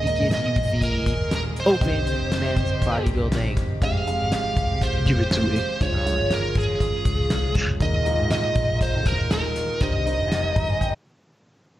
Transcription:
0.00 0.18 D#2 medium
0.00 0.52 A#2 medium
0.00 3.77 D#3 medium
0.00 1.77 G#3 medium
0.00 1.79 A#3 medium
0.00 1.79 G#4 medium
0.00 0.29 D#5 medium
0.06 0.81 A#3 medium
0.06 0.82 G#4 medium
0.06 0.82 D#5 medium
0.06 closed hi-hat medium
0.20 0.54 G#2 medium
0.31 0.79 D#5 medium
0.31 snare medium
0.31 closed hi-hat medium
0.56 1.06 A#1 medium
0.56 kick medium
0.56 closed hi-hat soft
0.81 1.34 A#4 medium
0.81 kick medium
0.81 closed hi-hat medium
1.06 1.53 D#2 medium
1.06 kick medium
1.06 closed hi-hat medium
1.31 1.41 A#4 medium
1.31 snare loud
1.31 closed hi-hat medium
1.56 3.04 C5 medium
1.56 closed hi-hat medium
1.81 2.18 C2 loud
1.81 2.53 G2 medium
1.81 3.79 G3 medium
1.81 2.01 C4 medium
1.81 3.79 C4 medium
1.81 3.79 G4 medium
1.81 2.01 G4 medium
1.81 2.01 D#5 medium
1.81 kick medium
1.81 closed hi-hat medium
2.07 2.82 C4 medium
2.07 2.82 G4 medium
2.07 2.82 C5 medium
2.07 closed hi-hat medium
2.20 2.54 F1 medium
2.32 snare medium
2.32 closed hi-hat medium
2.56 3.03 G1 medium
2.56 kick medium
2.56 closed hi-hat soft
2.82 kick medium
2.82 closed hi-hat medium
3.06 3.30 C2 medium
3.06 kick medium
3.06 closed hi-hat medium
3.32 3.57 A#1 medium
3.32 snare loud
3.32 closed hi-hat medium
3.57 3.80 G1 medium
3.57 kick medium
3.57 snare soft
3.57 closed hi-hat medium
3.82 4.21 F1 loud
3.82 4.53 C3 soft
3.82 5.79 F3 medium
3.82 4.01 G#3 medium
3.82 5.79 G#3 medium
3.82 5.80 C4 medium
3.82 4.01 G4 medium
3.82 5.80 G4 medium
3.82 4.01 F5 medium
3.82 4.32 F5 medium
3.82 kick medium
3.82 closed hi-hat medium
4.07 4.82 G#3 medium
4.07 4.82 G4 medium
4.07 4.82 F5 medium
4.07 closed hi-hat medium
4.21 4.54 G#1 medium
4.32 4.84 F5 medium
4.32 snare medium
4.32 closed hi-hat medium
4.57 5.03 C2 medium
4.57 kick medium
4.57 closed hi-hat medium
4.82 5.29 C5 medium
4.82 kick medium
4.82 closed hi-hat medium
5.06 5.53 F1 medium
5.06 kick medium
5.06 closed hi-hat medium
5.31 5.82 C5 medium
5.31 snare loud
5.31 closed hi-hat medium
5.56 snare soft
5.56 closed hi-hat medium
5.80 6.17 C#2 medium
5.80 7.79 C#3 medium
5.80 7.79 F3 medium
5.80 9.76 G#3 medium
5.80 6.01 G#3 medium
5.80 7.79 F4 medium
5.80 6.01 F4 medium
5.80 6.01 C#5 medium
5.80 6.33 C#5 medium
5.80 kick medium
5.80 closed hi-hat medium
6.06 6.81 G#3 medium
6.06 6.81 F4 medium
6.06 6.82 C#5 medium
6.06 closed hi-hat medium
6.20 6.54 G1 medium
6.31 6.58 A#4 medium
6.31 snare medium
6.31 closed hi-hat medium
6.55 7.02 G#1 medium
6.55 7.53 G#4 medium
6.55 kick medium
6.55 closed hi-hat medium
6.80 kick medium
6.80 closed hi-hat medium
7.05 7.29 C#2 medium
7.05 kick medium
7.05 closed hi-hat medium
7.30 7.54 C2 medium
7.30 snare loud
7.30 closed hi-hat medium
7.55 7.79 C#2 medium
7.55 kick medium
7.55 closed hi-hat medium
7.80 8.17 D#2 loud
7.80 9.79 A#2 medium
7.80 8.52 A#2 medium
7.80 10.95 D#3 medium
7.80 8.00 G#3 medium
7.80 10.95 D#4 medium
7.80 8.01 D#4 medium
7.80 8.01 A#4 medium
7.80 8.30 D#5 medium
7.80 kick medium
7.80 closed hi-hat medium
8.06 8.81 G#3 medium
8.06 8.81 D#4 medium
8.06 8.81 F4 medium
8.06 closed hi-hat medium
8.19 8.53 G#2 medium
8.31 8.78 D#5 medium
8.31 snare medium
8.31 closed hi-hat medium
8.55 9.06 A#1 medium
8.55 kick medium
8.55 closed hi-hat soft
8.81 9.07 C5 medium
8.81 kick medium
8.81 closed hi-hat medium
9.06 9.52 D#2 loud
9.06 9.31 A#4 medium
9.06 kick medium
9.06 closed hi-hat medium
9.31 9.83 A#4 medium
9.31 snare loud
9.31 closed hi-hat medium
9.56 snare soft
9.56 closed hi-hat medium
9.81 10.17 C2 loud
9.81 10.52 G2 medium
9.81 10.95 C3 medium
9.81 10.95 G3 medium
9.81 10.01 G3 medium
9.81 10.01 D#4 medium
9.81 10.01 C5 medium
9.81 10.95 D#5 medium
9.81 kick medium
9.81 closed hi-hat medium
10.06 10.81 G3 medium
10.06 10.81 D#4 medium
10.06 10.81 C5 medium
10.06 closed hi-hat medium
10.20 10.54 F1 medium
10.32 snare loud
10.32 closed hi-hat medium
10.55 10.95 G1 medium
10.55 10.69 A#5 medium
10.55 kick medium
10.55 closed hi-hat medium
10.69 10.80 G#5 medium
10.81 10.95 G5 medium
10.81 kick medium
10.81 closed hi-hat medium

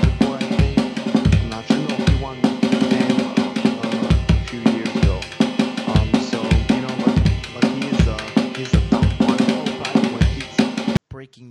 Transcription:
0.03 kick medium
0.03 ride medium
0.21 snare loud
0.21 ride medium
0.41 snare soft
0.41 ride medium
0.50 snare soft
0.59 kick loud
0.59 ride medium
0.77 snare loud
0.77 ride medium
0.96 snare soft
0.96 ride medium
1.06 snare soft
1.15 snare loud
1.25 kick medium
1.25 ride medium
1.32 kick loud
1.32 ride medium
1.52 ride medium
1.70 snare loud
1.70 ride medium
1.89 snare soft
1.89 ride medium
1.98 snare soft
2.07 kick loud
2.07 ride medium
2.44 snare loud
2.44 ride medium
2.63 snare loud
2.63 ride medium
2.72 snare loud
2.72 ride medium
2.81 snare loud
2.81 ride medium
2.91 snare loud
2.91 ride medium
3.00 snare loud
3.00 ride medium
3.09 snare loud
3.09 ride medium
3.18 snare loud
3.18 ride medium
3.37 snare loud
3.37 ride medium
3.56 snare soft
3.56 ride medium
3.65 snare loud
3.65 ride medium
3.83 snare soft
3.83 ride medium
3.92 snare soft
3.92 ride medium
4.02 snare soft
4.10 kick loud
4.10 ride medium
4.29 kick loud
4.29 ride medium
4.47 ride medium
4.66 snare loud
4.66 ride medium
4.85 snare soft
4.85 ride medium
4.95 snare soft
5.03 kick loud
5.03 ride medium
5.22 ride medium
5.32 ride soft
5.40 snare loud
5.40 ride medium
5.59 snare loud
5.59 ride medium
5.77 snare soft
5.77 ride medium
5.87 snare soft
5.95 kick medium
5.95 ride medium
6.14 snare loud
6.14 ride medium
6.33 snare medium
6.33 ride medium
6.43 snare soft
6.51 kick loud
6.51 ride medium
6.69 snare loud
6.69 ride medium
6.89 snare soft
6.89 ride medium
6.99 snare soft
7.07 snare loud
7.16 kick medium
7.16 ride medium
7.25 kick loud
7.25 ride medium
7.44 ride medium
7.62 snare loud
7.62 ride medium
7.81 snare soft
7.81 ride medium
7.92 snare soft
7.99 kick loud
7.99 ride medium
8.18 ride medium
8.28 ride soft
8.37 snare loud
8.37 ride medium
8.55 ride medium
8.65 ride soft
8.73 kick loud
8.73 ride medium
8.92 snare loud
9.02 kick medium
9.02 ride medium
9.10 ride soft
9.20 snare loud
9.28 snare loud
9.28 ride medium
9.38 snare loud
9.38 ride medium
9.48 snare loud
9.48 ride medium
9.66 snare soft
9.66 ride medium
9.85 ride medium
9.95 snare loud
10.03 snare loud
10.03 ride medium
10.21 kick loud
10.21 ride medium
10.40 ride medium
10.58 snare loud
10.58 ride medium
10.77 snare soft
10.77 ride medium
10.87 snare soft

